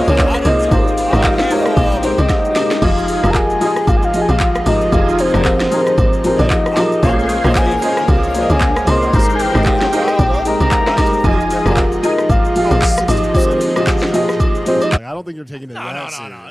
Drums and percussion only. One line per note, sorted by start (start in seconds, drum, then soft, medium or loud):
0.08 high agogo medium
0.08 shaker medium
0.18 kick medium
0.18 clap loud
0.18 low woodblock medium
0.18 shaker medium
0.34 cross-stick loud
0.34 shaker medium
0.45 open hi-hat medium
0.45 high agogo medium
0.45 shaker medium
0.60 shaker medium
0.71 kick loud
0.71 high agogo medium
0.71 shaker medium
0.88 shaker medium
0.98 open hi-hat medium
0.98 shaker loud
1.13 cross-stick medium
1.13 high agogo medium
1.13 shaker medium
1.24 kick medium
1.24 clap medium
1.24 low woodblock medium
1.24 shaker medium
1.39 snare medium
1.39 shaker medium
1.51 open hi-hat medium
1.51 shaker loud
1.66 cross-stick medium
1.66 shaker medium
1.77 kick loud
1.77 high agogo medium
1.77 shaker medium
1.92 shaker medium
2.03 open hi-hat medium
2.03 shaker loud
2.18 high agogo medium
2.18 shaker medium
2.29 kick medium
2.29 snare medium
2.29 low woodblock medium
2.29 shaker medium
2.45 shaker medium
2.56 snare loud
2.56 open hi-hat medium
2.56 high agogo medium
2.56 shaker medium
2.71 snare loud
2.71 shaker medium
2.82 kick loud
2.82 crash medium
2.82 high agogo medium
2.98 shaker medium
3.08 open hi-hat medium
3.08 shaker loud
3.24 cross-stick medium
3.24 high agogo medium
3.24 shaker medium
3.34 kick medium
3.34 clap medium
3.34 low woodblock medium
3.34 shaker medium
3.50 shaker medium
3.61 open hi-hat medium
3.61 shaker loud
3.76 cross-stick medium
3.76 shaker medium
3.87 kick loud
3.87 high agogo medium
3.87 shaker medium
4.02 shaker medium
4.14 open hi-hat medium
4.14 shaker medium
4.29 high agogo medium
4.29 shaker medium
4.40 kick medium
4.40 clap loud
4.40 low woodblock medium
4.40 shaker medium
4.55 cross-stick loud
4.55 shaker medium
4.66 open hi-hat medium
4.66 high agogo medium
4.66 shaker medium
4.81 shaker medium
4.92 kick loud
4.92 high agogo medium
4.92 shaker medium
5.09 shaker medium
5.19 open hi-hat medium
5.19 shaker loud
5.34 cross-stick loud
5.34 high agogo medium
5.34 shaker medium
5.45 kick medium
5.45 clap loud
5.45 low woodblock medium
5.45 shaker medium
5.60 snare medium
5.60 shaker medium
5.72 open hi-hat medium
5.72 shaker loud
5.87 cross-stick medium
5.87 shaker medium
5.98 kick loud
5.98 high agogo medium
5.98 shaker medium
6.13 shaker medium
6.24 open hi-hat medium
6.24 shaker medium
6.39 high agogo medium
6.39 shaker medium
6.50 kick medium
6.50 clap loud
6.50 low woodblock medium
6.50 shaker medium
6.66 cross-stick loud
6.66 shaker medium
6.76 snare medium
6.76 open hi-hat medium
6.76 high agogo medium
6.76 shaker medium
6.92 shaker medium
7.03 kick loud
7.03 high agogo medium
7.03 shaker medium
7.19 shaker medium
7.29 open hi-hat medium
7.29 shaker loud
7.44 cross-stick medium
7.44 high agogo medium
7.44 shaker medium
7.55 kick medium
7.55 clap loud
7.55 low woodblock medium
7.55 shaker medium
7.71 shaker medium
7.82 open hi-hat medium
7.82 shaker loud
7.97 cross-stick medium
7.97 shaker medium
8.08 kick loud
8.08 high agogo medium
8.08 shaker medium
8.23 shaker medium
8.35 open hi-hat medium
8.35 shaker loud
8.50 high agogo medium
8.50 shaker medium
8.60 kick medium
8.60 clap loud
8.60 low woodblock medium
8.60 shaker medium
8.76 cross-stick loud
8.76 shaker medium
8.87 open hi-hat medium
8.87 high agogo medium
8.87 shaker medium
9.02 shaker medium
9.13 kick loud
9.13 high agogo medium
9.13 shaker medium
9.29 shaker medium
9.40 open hi-hat medium
9.40 shaker loud
9.55 cross-stick medium
9.55 high agogo medium
9.55 shaker medium
9.66 kick medium
9.66 clap medium
9.66 low woodblock medium
9.66 shaker medium
9.81 snare medium
9.81 shaker medium
9.93 open hi-hat medium
9.93 shaker loud
10.08 cross-stick medium
10.08 shaker medium
10.19 kick loud
10.19 high agogo medium
10.19 shaker medium
10.34 shaker medium
10.45 open hi-hat medium
10.45 shaker medium
10.60 high agogo medium
10.60 shaker medium
10.71 kick medium
10.71 clap loud
10.71 low woodblock medium
10.71 shaker medium
10.87 cross-stick loud
10.87 snare medium
10.87 shaker medium
10.98 kick loud
10.98 cross-stick medium
10.98 snare medium
10.98 open hi-hat medium
10.98 high agogo medium
10.98 shaker medium
11.13 shaker medium
11.24 kick loud
11.24 high agogo medium
11.24 shaker medium
11.40 shaker medium
11.50 open hi-hat medium
11.50 shaker loud
11.66 cross-stick medium
11.66 high agogo medium
11.66 shaker medium
11.77 kick medium
11.77 clap medium
11.77 low woodblock medium
11.77 shaker medium
11.92 shaker medium
12.04 open hi-hat medium
12.04 shaker loud
12.18 cross-stick medium
12.18 shaker medium
12.30 kick loud
12.30 high agogo medium
12.30 shaker medium
12.45 shaker medium
12.56 open hi-hat medium
12.56 shaker loud
12.71 high agogo medium
12.71 shaker medium
12.82 kick medium
12.82 clap loud
12.82 low woodblock medium
12.82 shaker medium
12.98 cross-stick loud
12.98 shaker medium
13.08 open hi-hat medium
13.08 high agogo medium
13.08 shaker medium
13.24 shaker medium
13.35 kick loud
13.35 high agogo medium
13.35 shaker medium
13.51 shaker medium
13.61 open hi-hat medium
13.61 shaker loud
13.76 cross-stick medium
13.76 high agogo medium
13.76 shaker medium
13.87 kick medium
13.87 clap medium
13.87 low woodblock medium
13.87 shaker medium
14.02 snare medium
14.02 shaker medium
14.14 open hi-hat medium
14.14 shaker loud
14.29 cross-stick medium
14.29 shaker medium
14.40 kick loud
14.40 high agogo medium
14.40 shaker medium
14.55 shaker medium
14.66 open hi-hat medium
14.66 shaker medium
14.81 high agogo medium
14.81 shaker medium
14.92 kick medium
14.92 clap loud
14.92 low woodblock medium
14.92 shaker medium